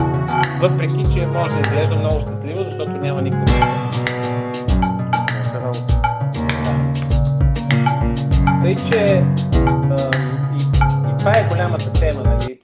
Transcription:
Already playing: B2 E3 B3 F#4
0.13 C#3
0.28 B3, low woodblock, shaker
0.31 low woodblock
0.33 low woodblock
0.35 low woodblock
0.38 low woodblock
0.41 C#3, finger snap, low woodblock, shaker
0.59 B2, shaker
0.74 C#3
0.89 shaker
1.04 G#2 G#3 A#4, kick, shaker
1.19 shaker
1.35 A#2
1.49 G#2 G#3, shaker
1.64 A#2, finger snap, shaker
1.80 G#2, shaker
1.96 A#2
2.10 kick, shaker
2.26 G#2
2.56 F#4
2.71 F#4
2.86 F#3
3.01 C#3
3.17 G#2
3.32 G#3
3.47 A#2 B2, kick, closed hi-hat, crash, shaker
3.61 low woodblock, shaker
3.77 B2
3.92 B2 A#3, closed hi-hat, shaker
4.07 B2, finger snap, closed hi-hat, shaker
4.22 A#2, closed hi-hat, shaker
4.39 B2
4.53 closed hi-hat
4.68 F#2 A#2, kick, closed hi-hat, shaker
4.82 low woodblock, shaker
4.99 B2
5.13 A#3, closed hi-hat, low woodblock, shaker
5.28 B2, finger snap, closed hi-hat, shaker
5.43 A#2, closed hi-hat, shaker
5.60 B2
5.73 closed hi-hat, shaker
5.88 A#2, kick, closed hi-hat, shaker
6.04 low woodblock, shaker
6.20 C#3
6.34 D#2 A#3, closed hi-hat, shaker
6.49 C#3, finger snap, closed hi-hat, shaker
6.64 A#2, closed hi-hat, shaker
6.80 C#3
6.95 closed hi-hat, shaker
7.10 A#2, kick, closed hi-hat, shaker
7.25 shaker
7.40 C#3, kick
7.55 A#3, closed hi-hat, shaker
7.70 A#2 C#3, finger snap, closed hi-hat, shaker
7.85 A#2, closed hi-hat, low woodblock
8.01 A#2 C#3, kick
8.16 closed hi-hat, shaker
8.31 F#2 B2, kick, closed hi-hat, shaker
8.46 low woodblock, shaker
8.61 C#3
8.76 F#2 B3, closed hi-hat, shaker
8.91 C#3, finger snap, closed hi-hat, shaker
9.07 B2, closed hi-hat, shaker
9.21 C#3
9.37 closed hi-hat, shaker
9.52 E2 B2, kick, closed hi-hat, shaker
9.67 low woodblock, shaker
9.82 C#3
9.97 B3, closed hi-hat, shaker
10.13 C#3, finger snap, closed hi-hat, shaker
10.28 B2, shaker
10.43 C#3
10.59 closed hi-hat, shaker
10.73 G#2, kick, closed hi-hat, shaker
10.81 low woodblock
10.89 shaker
11.03 A#2
11.19 G#2 G#3, closed hi-hat, shaker
11.34 A#2, finger snap, closed hi-hat, shaker
11.48 G#2, closed hi-hat, shaker
11.64 A#2
11.79 closed hi-hat, shaker
11.94 G#2, kick, closed hi-hat, shaker
12.11 shaker
12.24 A#2, kick
12.39 G#3, closed hi-hat, shaker

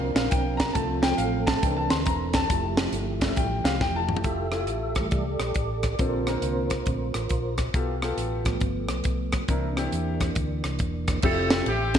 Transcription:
Already playing: C2 F3 A#3 C4 D4 A#4 F5
0.15 A#1 F5, snare, closed hi-hat
0.30 B1 G5, kick, closed hi-hat
0.57 A#5, kick, snare, closed hi-hat
0.73 C2 F3 A3 C4 A4 A5, kick, closed hi-hat
1.02 G5, snare, closed hi-hat
1.17 A1 F5, closed hi-hat
1.47 A5, kick, snare, closed hi-hat
1.62 C2 E3 A3 A#3 C4 D4 G5, kick, closed hi-hat
1.77 A5
1.90 D2 C6, snare, closed hi-hat
2.06 E1 A#5, kick, closed hi-hat
2.33 A5, kick, snare, closed hi-hat
2.50 F1 F3 A3 E4 G4, kick, closed hi-hat
2.77 snare, closed hi-hat
2.92 G1, closed hi-hat
3.20 G3 A3 E4, kick, snare, closed hi-hat
3.36 A1 G5, kick, closed hi-hat
3.64 C2 F5, snare, closed hi-hat
3.81 E1 G5, kick, snare
3.96 A5
4.09 mid tom
4.17 floor tom
4.24 F1 A3 E4 F4 G4 A4 E5, kick, closed hi-hat
4.52 A3 E4 F4 A4, cross-stick, closed hi-hat
4.67 A1, closed hi-hat
4.95 E3, kick, cross-stick, closed hi-hat
4.99 G3 A3
5.11 C2 G4 A4 D5, kick, closed hi-hat
5.40 A#1, cross-stick, closed hi-hat
5.54 A1, kick, closed hi-hat
5.83 kick, cross-stick, closed hi-hat
5.99 A#1 A#2 D3 A#3 C4 D4 F4 A4 A#4 C5, kick, closed hi-hat
6.27 A#3 C4 D4 A#4, cross-stick, closed hi-hat
6.42 C2, closed hi-hat
6.70 kick, cross-stick, closed hi-hat
6.86 A#1 D3 A3 C4, kick, closed hi-hat
7.14 A1, cross-stick, closed hi-hat
7.29 A#1, kick, closed hi-hat
7.58 kick, cross-stick, closed hi-hat
7.74 B1 B2 B3 F4 G4 A4, kick, closed hi-hat
8.02 B3 F4 G4 A4, cross-stick, closed hi-hat
8.17 A1, closed hi-hat
8.44 F3 A3 B3, kick, cross-stick, closed hi-hat
8.60 G1, kick, closed hi-hat
8.88 B1, cross-stick, closed hi-hat
9.04 B1, kick, closed hi-hat
9.32 kick, cross-stick, closed hi-hat
9.48 C2 C3 E3 A#3 C4 D4 E4 A#4, kick, closed hi-hat
9.76 C4 D4 E4 G4, cross-stick, closed hi-hat
9.92 E2, closed hi-hat
10.20 kick, cross-stick, closed hi-hat
10.35 D2, kick, closed hi-hat
10.64 C2, cross-stick, closed hi-hat
10.79 E1, kick, closed hi-hat
11.08 kick, cross-stick, closed hi-hat
11.22 F1 F3 A3 C4 E4 G4 A4 E5 G5, kick, crash
11.50 snare, ride
11.66 A1 C4 E4 G4, ride
11.94 A3 C4 E4 F4 G4, kick, snare, ride

